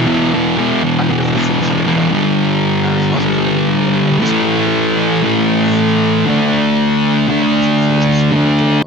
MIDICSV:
0, 0, Header, 1, 2, 480
1, 0, Start_track
1, 0, Tempo, 517241
1, 60, Time_signature, 4, 2, 24, 8
1, 8190, End_track
2, 0, Start_track
2, 0, Title_t, "Distorted electric guitar"
2, 0, Program_c, 0, 30
2, 58, Note_on_c, 0, 40, 95
2, 59, Note_on_c, 0, 47, 101
2, 66, Note_on_c, 0, 52, 113
2, 305, Note_off_c, 0, 40, 0
2, 309, Note_off_c, 0, 47, 0
2, 314, Note_off_c, 0, 52, 0
2, 317, Note_on_c, 0, 40, 84
2, 320, Note_on_c, 0, 47, 84
2, 325, Note_on_c, 0, 52, 87
2, 524, Note_off_c, 0, 40, 0
2, 533, Note_off_c, 0, 52, 0
2, 535, Note_on_c, 0, 40, 76
2, 537, Note_off_c, 0, 47, 0
2, 544, Note_on_c, 0, 52, 86
2, 548, Note_on_c, 0, 47, 90
2, 769, Note_off_c, 0, 40, 0
2, 776, Note_off_c, 0, 47, 0
2, 780, Note_off_c, 0, 52, 0
2, 780, Note_on_c, 0, 40, 79
2, 788, Note_on_c, 0, 47, 84
2, 791, Note_on_c, 0, 52, 93
2, 1008, Note_off_c, 0, 40, 0
2, 1015, Note_off_c, 0, 47, 0
2, 1019, Note_on_c, 0, 40, 96
2, 1025, Note_off_c, 0, 52, 0
2, 1026, Note_on_c, 0, 47, 100
2, 1036, Note_on_c, 0, 52, 109
2, 1249, Note_off_c, 0, 40, 0
2, 1257, Note_off_c, 0, 47, 0
2, 1260, Note_on_c, 0, 40, 99
2, 1261, Note_off_c, 0, 52, 0
2, 1268, Note_on_c, 0, 47, 93
2, 1272, Note_on_c, 0, 52, 99
2, 1481, Note_off_c, 0, 40, 0
2, 1491, Note_off_c, 0, 47, 0
2, 1493, Note_on_c, 0, 40, 80
2, 1496, Note_off_c, 0, 52, 0
2, 1502, Note_on_c, 0, 47, 92
2, 1508, Note_on_c, 0, 52, 90
2, 1714, Note_off_c, 0, 40, 0
2, 1726, Note_on_c, 0, 40, 83
2, 1727, Note_off_c, 0, 47, 0
2, 1732, Note_off_c, 0, 52, 0
2, 1739, Note_on_c, 0, 47, 77
2, 1743, Note_on_c, 0, 52, 93
2, 1955, Note_off_c, 0, 40, 0
2, 1959, Note_on_c, 0, 43, 99
2, 1964, Note_off_c, 0, 47, 0
2, 1967, Note_off_c, 0, 52, 0
2, 1973, Note_on_c, 0, 50, 102
2, 1995, Note_on_c, 0, 55, 108
2, 2912, Note_off_c, 0, 43, 0
2, 2921, Note_off_c, 0, 50, 0
2, 2923, Note_on_c, 0, 43, 84
2, 2932, Note_off_c, 0, 55, 0
2, 2940, Note_on_c, 0, 50, 88
2, 2950, Note_on_c, 0, 55, 89
2, 3876, Note_off_c, 0, 43, 0
2, 3882, Note_off_c, 0, 50, 0
2, 3886, Note_on_c, 0, 45, 90
2, 3890, Note_off_c, 0, 55, 0
2, 3896, Note_on_c, 0, 52, 103
2, 3919, Note_on_c, 0, 57, 107
2, 4838, Note_off_c, 0, 45, 0
2, 4843, Note_off_c, 0, 52, 0
2, 4851, Note_on_c, 0, 45, 78
2, 4866, Note_on_c, 0, 52, 81
2, 4874, Note_off_c, 0, 57, 0
2, 4877, Note_on_c, 0, 57, 96
2, 5801, Note_off_c, 0, 45, 0
2, 5807, Note_on_c, 0, 50, 99
2, 5808, Note_off_c, 0, 52, 0
2, 5826, Note_off_c, 0, 57, 0
2, 5826, Note_on_c, 0, 57, 98
2, 5840, Note_on_c, 0, 62, 103
2, 6753, Note_off_c, 0, 50, 0
2, 6757, Note_on_c, 0, 50, 87
2, 6767, Note_off_c, 0, 57, 0
2, 6770, Note_on_c, 0, 57, 82
2, 6781, Note_off_c, 0, 62, 0
2, 6785, Note_on_c, 0, 62, 86
2, 7710, Note_off_c, 0, 50, 0
2, 7719, Note_off_c, 0, 57, 0
2, 7721, Note_on_c, 0, 50, 102
2, 7730, Note_on_c, 0, 57, 101
2, 7749, Note_off_c, 0, 62, 0
2, 7753, Note_on_c, 0, 62, 102
2, 8190, Note_off_c, 0, 50, 0
2, 8190, Note_off_c, 0, 57, 0
2, 8190, Note_off_c, 0, 62, 0
2, 8190, End_track
0, 0, End_of_file